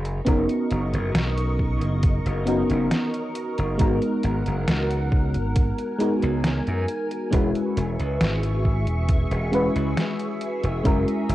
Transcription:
Already playing: F#1 A#4 D#5 C#6
0.05 closed hi-hat
0.25 F#1 B3 C#4 D#4 F#4 A#4, kick, closed hi-hat
0.49 closed hi-hat
0.71 F#1, closed hi-hat
0.93 F#1, closed hi-hat
1.15 B1, snare, closed hi-hat
1.38 closed hi-hat
1.59 kick
1.82 F#1, closed hi-hat
2.03 kick, closed hi-hat
2.26 F#1, closed hi-hat
2.46 B3 C#4 D#4 F#4 A#4, closed hi-hat
2.70 F#1, closed hi-hat
2.91 snare, closed hi-hat
3.14 closed hi-hat
3.35 closed hi-hat
3.58 F#1, closed hi-hat
3.77 G#1 G#3 B3 D#4 F#4 A#4 F#5, kick, closed hi-hat
4.02 closed hi-hat
4.23 G#1, closed hi-hat
4.46 F#1, closed hi-hat
4.68 C#2, snare, closed hi-hat
4.91 closed hi-hat
5.12 kick
5.35 G#1, closed hi-hat
5.56 G#5, kick, closed hi-hat
5.79 closed hi-hat
5.99 G#3 B3 D#4 F#4 A#4, closed hi-hat
6.23 C#2, closed hi-hat
6.44 snare, closed hi-hat
6.67 F#2, closed hi-hat
6.88 closed hi-hat
7.11 closed hi-hat
7.30 E1 G#3 C#4 E4 F#4 G#4 B4 E5 C#6, kick, closed hi-hat
7.55 closed hi-hat
7.77 E1, closed hi-hat
7.99 C#2, closed hi-hat
8.21 G#1, snare, closed hi-hat
8.43 closed hi-hat
8.65 kick
8.87 E1, closed hi-hat
9.09 kick, closed hi-hat
9.31 E1, closed hi-hat
9.51 G#3 C#4 E4 F#4 B4, closed hi-hat
9.75 C#2, closed hi-hat
9.97 snare, closed hi-hat
10.19 closed hi-hat
10.41 closed hi-hat
10.64 E1, closed hi-hat
10.84 F#1 G#3 C#4 E4 F#4 A#4 A#5, kick, closed hi-hat
11.08 closed hi-hat
11.29 F#1, closed hi-hat

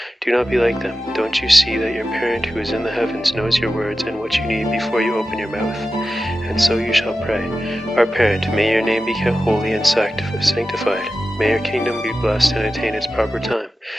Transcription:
0.40 C2 E5
0.72 C4 E4 G4 C5
0.89 G5
1.05 C4 E4 G4 C5 A5
1.38 C2 G5
1.69 C4 E4 G4 C5 E5
2.03 C4 E4 G4 C5 A5
2.35 E1 E2 G5
2.67 C4 E4 G4 C5 E5
3.01 C4 E4 G4 C5 D5
3.33 E1 E2 C5
3.65 C4 E4 G4 C5
3.99 C4 E4 G4 C5
4.30 D2 F5
4.62 A3 F4 A4 D5
4.78 A5
4.95 A3 F4 A4 D5 B5
5.27 D2 A5
5.59 A3 F4 A4 D5 F5
5.91 A3 F4 A4 D5 B5
6.23 F1 F2 A5
6.54 A3 F4 A4 D5 F5
6.88 A3 F4 A4 D5 E5
7.20 F1 F2 D5
7.51 A3 F4 A4 D5
7.85 A3 F4 A4 D5
8.17 F#1 F#2 F#5
8.47 A3 D4 A4 D5
8.67 A5
8.81 A3 D4 A4 D5 B5
9.15 F#1 F#2 A5
9.47 A3 D4 A4 D5 F#5
9.80 A3 D4 A4 D5 A5
10.13 G1 G2 G5
10.45 B3 D4 G4 D5
10.63 B5
10.79 B3 D4 G4 D5 C6
11.11 G1 G2 B5
11.43 B3 D4 G4 D5 G5
11.77 B3 D4 G4 D5 D6
12.09 B1 B2 B5
12.41 B3 D4 F#4 D5 G5
12.76 B3 D4 F#4 D5 F#5
13.10 C2 C3 E5
13.42 A3 E4 A4 E5

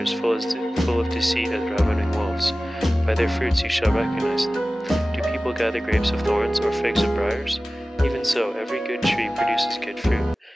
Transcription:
Already playing: G#2 C4 F#4 A#4
0.07 ride
0.42 ride
0.76 D#2, snare, ride
1.11 ride
1.45 ride
1.78 D#2 F#3 C#4 F4, kick, ride
2.13 ride
2.47 ride
2.81 D#2, snare, ride
3.16 F#3 C#4 F4, ride
3.51 kick, ride
3.84 G#1 C#3 F#3 C4 A#4 G5, kick, ride
4.20 G#3 C4 F#4 G#4, ride
4.54 B4, ride
4.89 D#2 D#5, snare, ride
5.20 D5 D#5, ride
5.58 ride
5.91 C#2 D#3 F3 B3 D#4 F4, kick, ride
6.25 G#4, ride
6.62 G#4, ride
6.96 C#2 F4 G#4, snare, ride
7.31 ride
7.65 ride
7.99 C#3 B4, kick, ride
8.34 ride
8.68 C#5, ride
9.02 G#1 G#5, snare, ride
9.36 F5 G#5, ride
9.70 ride
10.04 D2 F3 G#3 B3 F4, kick, ride

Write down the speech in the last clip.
as full, as de- full of deceit as ravening wolves. By their fruits you shall recognize them. Do people gather grapes of thorns or figs of briars? Even so, every good tree produces good fruit,